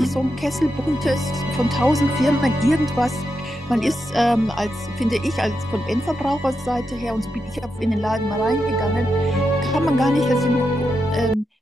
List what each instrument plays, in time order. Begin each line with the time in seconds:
Already playing: synth drone F#1, double bass section F#1, cello section F#2, viola section D4, violin section C#5 B5 C#6 D#6, harp B5
0.00 cello section F#2
0.53 cello section F#3
1.04 cello section F#2
1.55 cello section F#2, violin section A6
2.08 cello section F#2, harp F#6
2.60 cello section F#2
3.12 cello section F#3
3.62 double bass section F#1, synth drone F#1, cello section F#2, viola section D4, violin section C#5 B5
4.16 cello section F#2
4.66 cello section F#3
5.18 cello section F#2
5.70 cello section F#2
5.80 violin section A#6
6.22 cello section F#2
6.74 cello section F#2
7.24 cello section F#3
7.76 synth drone F#1, double bass section F#1, cello section F#2, french horn section A3, violin section C#4 A4, viola section A4
8.30 cello section F#2
8.80 cello section F#2, harp F#5
9.33 cello section F#2, french horn section C#4, violin section C#5, viola section C#5
9.83 cello section F#2, french horn section B3, viola section B4, violin section B4, harp C#5
10.37 cello section F#2
10.88 cello section F#2, french horn section A3, violin section A4, viola section A4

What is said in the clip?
nicht so ein Kessel buntes von tausend Firmen ja. irgendwas. Man ja. ist ähm, als, finde ich, als von Endverbraucherseite her, und so bin ich in den Laden immer reingegangen, kann man gar nicht sehen, wo, ähm,